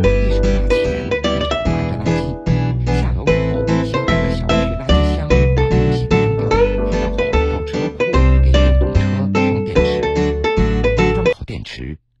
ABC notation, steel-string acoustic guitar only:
X:1
M:4/4
L:1/8
Q:"Swing" 1/4=148
K:G
V:1 name="Steel-string acoustic guitar"
[G,B,EG] z [G,B,EG] z [G,B,EG] z [G,B,EG] z | [E,B,D^G] z [E,B,DG] z [E,B,DG] z [E,B,DG] z | [E,A,CEB] z [E,A,CEB] z [E,A,CEB] z [E,A,CEB] z | [D,F,A,DF] z [D,F,A,DF] z [D,F,A,DF] z [D,F,A,DF] z |
[G,B,DA] z [G,B,DA] z [G,B,DA] z [G,B,DA] z | [C,G,CDG] z [C,G,CDG] z [C,G,CDG] z [C,G,CDG] z | [D,F,A,DF] z [D,F,A,DF] z [D,F,A,DF] z [D,F,A,DF] z |]